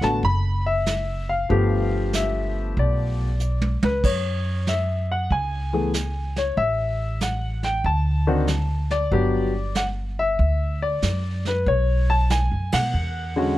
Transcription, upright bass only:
0.01 A1
0.23 F#1
1.50 G1
2.77 B1
3.83 C#2
4.04 F#2
5.31 C#2
6.57 A1
7.84 D2
9.12 G1
10.39 D2
11.02 F#2
11.66 B1
12.52 F#2
12.73 B2
12.94 E2

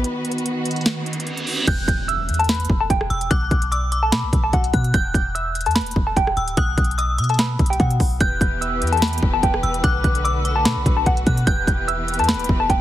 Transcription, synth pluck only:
1.68 G6
1.88 G6
2.08 E6
2.39 A5
2.49 B5
2.80 A5
2.90 G5
3.31 F#6
3.51 F#6
3.72 D6
4.03 A5
4.12 B5
4.44 A5
4.54 F#5
4.94 G6
5.14 G6
5.35 E6
5.66 A5
5.75 B5
6.07 A5
6.17 G5
6.58 F#6
6.78 F#6
6.98 D#6
7.30 A5
7.39 B5
7.70 G5
7.80 F#5
8.21 G6
8.41 G6
8.61 E6
8.92 A5
9.02 B5
9.34 A5
9.43 G5
9.84 F#6
10.04 F#6
10.24 D6
10.56 A5
10.65 B5
10.97 A5
11.07 F#5
11.47 G6
11.68 G6
11.88 E6
12.20 A5
12.28 B5
12.60 A5
12.70 G5

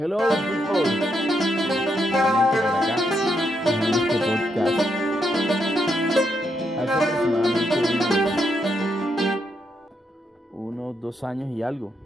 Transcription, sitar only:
0.19 C4
0.30 D4
0.74 F4
0.84 E4
1.01 D4
1.13 E4
1.29 F4
1.40 E4
1.58 E4
1.69 C4
1.86 D4
1.97 E4
2.14 C4
2.24 C4
2.52 A3
2.62 C4
2.81 E4
2.97 F4
3.11 G4
3.26 F4
3.37 E4
3.66 D4
3.81 E4
3.92 F4
4.09 D4
4.21 C4
4.65 C4
4.78 D4
5.22 F4
5.34 E4
5.49 D4
5.60 E4
5.76 F4
5.88 E4
6.09 E4
6.16 C5
6.87 C4
7.00 D4
7.43 F4
7.55 E4
7.70 D4
7.83 E4
8.00 F4
8.11 G4
8.25 D4
8.37 E4
8.64 D4
9.17 G4

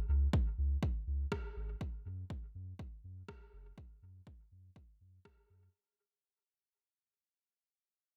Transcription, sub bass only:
0.09 C#2
0.58 C#2
1.07 C#2
1.56 G#1
2.06 F#2
2.55 F#2
3.04 F#2
3.53 F#1
4.02 F#2
4.52 F#2
5.01 F#2
5.50 F#2

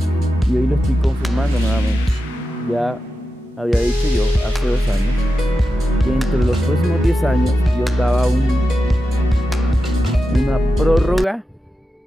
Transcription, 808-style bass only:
Already playing: E2
0.42 B1
0.83 B1
1.04 B1
3.73 E1
4.14 E1
4.35 E1
5.59 E1
6.01 E1
6.42 E2
7.04 B1
7.46 B1
7.66 B1
8.90 B1
9.32 B1
9.73 B1
10.04 B2
10.14 B1
10.35 E1
10.76 E1
10.97 E1

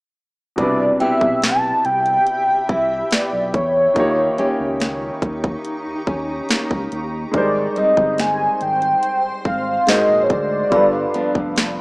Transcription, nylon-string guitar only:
0.58 C3
1.00 B3 E4 G4
2.69 E4
3.11 B3
3.96 D#3
4.38 A#3 C#4 G4
6.07 C#4
6.49 A#3
7.76 G3 C4 D#4
9.45 C4
9.88 G#2
10.72 G2
11.14 F3 B3 D4

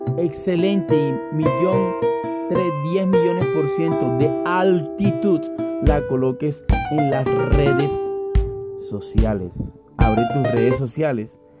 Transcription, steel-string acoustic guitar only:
Already playing: C4 E4 G4
0.07 C3
0.58 E4
0.89 C3 A#4
1.42 E4 C5
1.72 C3 A#4
2.02 A#4
2.23 E4
2.55 C3 C5
3.13 A#4
3.40 C3 G4
3.91 E4
4.21 C3 E4
5.04 C3 E4
5.58 E4
5.87 G3 B4
6.70 G3 G5
6.85 F#5
6.98 F5
7.12 D#5
7.26 G4
7.39 A#4
7.53 G4
7.66 F4
7.79 G4
9.18 F3
10.00 F3 G5
10.17 F5
10.30 F5
10.44 D#5
10.56 G4
10.71 C5

